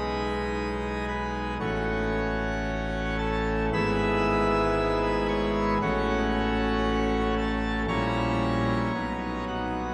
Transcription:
0, 0, Header, 1, 2, 480
1, 0, Start_track
1, 0, Tempo, 1056338
1, 735, Time_signature, 4, 2, 24, 8
1, 1702, Tempo, 1039861
1, 4102, Tempo, 1081081
1, 4542, End_track
2, 0, Start_track
2, 0, Title_t, "Pipe organ"
2, 0, Program_c, 0, 19
2, 0, Note_on_c, 0, 35, 60
2, 0, Note_on_c, 0, 47, 55
2, 0, Note_on_c, 0, 56, 49
2, 0, Note_on_c, 0, 63, 47
2, 0, Note_on_c, 0, 68, 42
2, 0, Note_on_c, 0, 75, 69
2, 0, Note_on_c, 0, 83, 75
2, 0, Note_on_c, 0, 87, 92
2, 476, Note_off_c, 0, 75, 0
2, 476, Note_off_c, 0, 87, 0
2, 477, Note_off_c, 0, 83, 0
2, 492, Note_on_c, 0, 83, 81
2, 494, Note_on_c, 0, 71, 57
2, 697, Note_off_c, 0, 83, 0
2, 698, Note_off_c, 0, 71, 0
2, 714, Note_off_c, 0, 35, 0
2, 714, Note_off_c, 0, 68, 0
2, 715, Note_off_c, 0, 47, 0
2, 715, Note_off_c, 0, 56, 0
2, 715, Note_off_c, 0, 63, 0
2, 727, Note_on_c, 0, 78, 91
2, 728, Note_on_c, 0, 33, 54
2, 728, Note_on_c, 0, 57, 46
2, 728, Note_on_c, 0, 61, 43
2, 729, Note_on_c, 0, 45, 58
2, 729, Note_on_c, 0, 73, 67
2, 731, Note_on_c, 0, 66, 66
2, 1436, Note_off_c, 0, 78, 0
2, 1437, Note_off_c, 0, 73, 0
2, 1438, Note_off_c, 0, 66, 0
2, 1446, Note_on_c, 0, 69, 82
2, 1449, Note_on_c, 0, 81, 108
2, 1659, Note_off_c, 0, 69, 0
2, 1660, Note_off_c, 0, 81, 0
2, 1680, Note_off_c, 0, 33, 0
2, 1680, Note_off_c, 0, 57, 0
2, 1680, Note_off_c, 0, 61, 0
2, 1681, Note_off_c, 0, 45, 0
2, 1694, Note_on_c, 0, 59, 58
2, 1695, Note_on_c, 0, 32, 66
2, 1695, Note_on_c, 0, 44, 73
2, 1695, Note_on_c, 0, 76, 89
2, 1696, Note_on_c, 0, 64, 59
2, 1696, Note_on_c, 0, 83, 86
2, 1697, Note_on_c, 0, 68, 56
2, 1697, Note_on_c, 0, 88, 116
2, 2401, Note_off_c, 0, 76, 0
2, 2401, Note_off_c, 0, 83, 0
2, 2402, Note_off_c, 0, 88, 0
2, 2413, Note_on_c, 0, 73, 77
2, 2413, Note_on_c, 0, 85, 109
2, 2620, Note_off_c, 0, 73, 0
2, 2620, Note_off_c, 0, 85, 0
2, 2639, Note_off_c, 0, 32, 0
2, 2639, Note_off_c, 0, 44, 0
2, 2639, Note_off_c, 0, 59, 0
2, 2640, Note_off_c, 0, 64, 0
2, 2640, Note_off_c, 0, 68, 0
2, 2658, Note_on_c, 0, 61, 51
2, 2659, Note_on_c, 0, 33, 61
2, 2659, Note_on_c, 0, 45, 65
2, 2659, Note_on_c, 0, 78, 118
2, 2661, Note_on_c, 0, 57, 53
2, 2661, Note_on_c, 0, 66, 73
2, 2663, Note_on_c, 0, 73, 69
2, 3360, Note_off_c, 0, 78, 0
2, 3361, Note_off_c, 0, 66, 0
2, 3362, Note_off_c, 0, 73, 0
2, 3380, Note_on_c, 0, 69, 84
2, 3380, Note_on_c, 0, 81, 111
2, 3582, Note_off_c, 0, 69, 0
2, 3582, Note_off_c, 0, 81, 0
2, 3597, Note_off_c, 0, 61, 0
2, 3598, Note_off_c, 0, 33, 0
2, 3598, Note_off_c, 0, 45, 0
2, 3599, Note_off_c, 0, 57, 0
2, 3612, Note_on_c, 0, 55, 57
2, 3612, Note_on_c, 0, 82, 76
2, 3613, Note_on_c, 0, 85, 113
2, 3614, Note_on_c, 0, 34, 67
2, 3614, Note_on_c, 0, 64, 56
2, 3615, Note_on_c, 0, 46, 72
2, 3616, Note_on_c, 0, 61, 58
2, 3616, Note_on_c, 0, 73, 88
2, 4085, Note_off_c, 0, 55, 0
2, 4086, Note_off_c, 0, 34, 0
2, 4086, Note_off_c, 0, 64, 0
2, 4087, Note_off_c, 0, 46, 0
2, 4087, Note_off_c, 0, 61, 0
2, 4102, Note_on_c, 0, 54, 46
2, 4103, Note_on_c, 0, 47, 58
2, 4103, Note_on_c, 0, 59, 51
2, 4104, Note_on_c, 0, 35, 57
2, 4104, Note_on_c, 0, 63, 51
2, 4321, Note_off_c, 0, 82, 0
2, 4321, Note_off_c, 0, 85, 0
2, 4322, Note_off_c, 0, 73, 0
2, 4340, Note_on_c, 0, 66, 52
2, 4340, Note_on_c, 0, 78, 65
2, 4542, Note_off_c, 0, 35, 0
2, 4542, Note_off_c, 0, 47, 0
2, 4542, Note_off_c, 0, 54, 0
2, 4542, Note_off_c, 0, 59, 0
2, 4542, Note_off_c, 0, 63, 0
2, 4542, Note_off_c, 0, 66, 0
2, 4542, Note_off_c, 0, 78, 0
2, 4542, End_track
0, 0, End_of_file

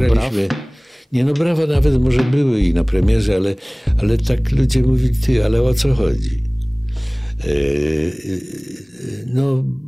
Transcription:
0, 0, Header, 1, 3, 480
1, 0, Start_track
1, 0, Tempo, 845070
1, 1719, Time_signature, 4, 2, 24, 8
1, 5222, End_track
2, 0, Start_track
2, 0, Title_t, "Fingered electric bass"
2, 0, Program_c, 0, 33
2, 996, Note_on_c, 0, 28, 79
2, 1216, Note_off_c, 0, 28, 0
2, 1480, Note_on_c, 0, 32, 83
2, 1698, Note_off_c, 0, 32, 0
2, 1719, Note_on_c, 0, 33, 87
2, 1871, Note_off_c, 0, 33, 0
2, 2198, Note_on_c, 0, 33, 87
2, 4352, Note_off_c, 0, 33, 0
2, 5222, End_track
3, 0, Start_track
3, 0, Title_t, "Drums"
3, 34, Note_on_c, 9, 36, 80
3, 91, Note_off_c, 9, 36, 0
3, 286, Note_on_c, 9, 26, 94
3, 288, Note_on_c, 9, 42, 56
3, 289, Note_on_c, 9, 38, 102
3, 343, Note_off_c, 9, 26, 0
3, 345, Note_off_c, 9, 38, 0
3, 345, Note_off_c, 9, 42, 0
3, 770, Note_on_c, 9, 42, 80
3, 827, Note_off_c, 9, 42, 0
3, 995, Note_on_c, 9, 36, 78
3, 1052, Note_off_c, 9, 36, 0
3, 1243, Note_on_c, 9, 26, 72
3, 1243, Note_on_c, 9, 42, 58
3, 1246, Note_on_c, 9, 38, 84
3, 1300, Note_off_c, 9, 26, 0
3, 1300, Note_off_c, 9, 42, 0
3, 1303, Note_off_c, 9, 38, 0
3, 1719, Note_on_c, 9, 36, 91
3, 1776, Note_off_c, 9, 36, 0
3, 2199, Note_on_c, 9, 36, 85
3, 2255, Note_off_c, 9, 36, 0
3, 5222, End_track
0, 0, End_of_file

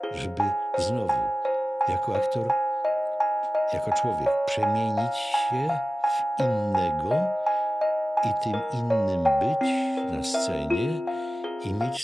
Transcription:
0, 0, Header, 1, 2, 480
1, 0, Start_track
1, 0, Tempo, 705053
1, 37, Time_signature, 6, 3, 24, 8
1, 4836, Tempo, 722892
1, 8071, End_track
2, 0, Start_track
2, 0, Title_t, "Music box"
2, 0, Program_c, 0, 10
2, 23, Note_on_c, 0, 68, 59
2, 271, Note_on_c, 0, 80, 62
2, 504, Note_on_c, 0, 72, 58
2, 656, Note_off_c, 0, 80, 0
2, 744, Note_on_c, 0, 80, 67
2, 892, Note_off_c, 0, 72, 0
2, 987, Note_on_c, 0, 72, 54
2, 1131, Note_off_c, 0, 80, 0
2, 1231, Note_on_c, 0, 80, 64
2, 1372, Note_off_c, 0, 72, 0
2, 1436, Note_off_c, 0, 68, 0
2, 1462, Note_on_c, 0, 72, 78
2, 1470, Note_off_c, 0, 80, 0
2, 1699, Note_on_c, 0, 80, 65
2, 1937, Note_on_c, 0, 75, 63
2, 2088, Note_off_c, 0, 80, 0
2, 2181, Note_on_c, 0, 80, 65
2, 2327, Note_off_c, 0, 75, 0
2, 2415, Note_on_c, 0, 75, 55
2, 2569, Note_off_c, 0, 80, 0
2, 2666, Note_on_c, 0, 80, 69
2, 2806, Note_off_c, 0, 75, 0
2, 2878, Note_off_c, 0, 72, 0
2, 2902, Note_on_c, 0, 73, 73
2, 2908, Note_off_c, 0, 80, 0
2, 3150, Note_on_c, 0, 80, 71
2, 3387, Note_on_c, 0, 77, 65
2, 3535, Note_off_c, 0, 80, 0
2, 3635, Note_on_c, 0, 80, 70
2, 3774, Note_off_c, 0, 77, 0
2, 3876, Note_on_c, 0, 77, 61
2, 4019, Note_off_c, 0, 80, 0
2, 4111, Note_on_c, 0, 80, 61
2, 4261, Note_off_c, 0, 77, 0
2, 4324, Note_off_c, 0, 73, 0
2, 4353, Note_off_c, 0, 80, 0
2, 4356, Note_on_c, 0, 72, 77
2, 4593, Note_on_c, 0, 80, 63
2, 4841, Note_on_c, 0, 75, 62
2, 4977, Note_off_c, 0, 80, 0
2, 5076, Note_on_c, 0, 80, 66
2, 5218, Note_off_c, 0, 75, 0
2, 5307, Note_on_c, 0, 75, 55
2, 5454, Note_off_c, 0, 80, 0
2, 5546, Note_on_c, 0, 80, 62
2, 5689, Note_off_c, 0, 75, 0
2, 5760, Note_off_c, 0, 72, 0
2, 5785, Note_off_c, 0, 80, 0
2, 5787, Note_on_c, 0, 70, 76
2, 6031, Note_on_c, 0, 73, 58
2, 6255, Note_off_c, 0, 73, 0
2, 6263, Note_on_c, 0, 73, 52
2, 6266, Note_on_c, 0, 79, 60
2, 6478, Note_off_c, 0, 73, 0
2, 6480, Note_off_c, 0, 79, 0
2, 6482, Note_off_c, 0, 70, 0
2, 6500, Note_on_c, 0, 60, 64
2, 6742, Note_on_c, 0, 70, 52
2, 6976, Note_off_c, 0, 70, 0
2, 6984, Note_on_c, 0, 70, 49
2, 6988, Note_on_c, 0, 76, 54
2, 7203, Note_off_c, 0, 70, 0
2, 7204, Note_off_c, 0, 60, 0
2, 7205, Note_off_c, 0, 76, 0
2, 7226, Note_on_c, 0, 65, 63
2, 7472, Note_on_c, 0, 77, 52
2, 7716, Note_on_c, 0, 68, 54
2, 7861, Note_off_c, 0, 77, 0
2, 7960, Note_on_c, 0, 77, 51
2, 8071, Note_off_c, 0, 65, 0
2, 8071, Note_off_c, 0, 68, 0
2, 8071, Note_off_c, 0, 77, 0
2, 8071, End_track
0, 0, End_of_file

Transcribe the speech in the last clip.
żeby znowu jako aktor, jako człowiek przemienić się w innego i tym innym być na scenie i mieć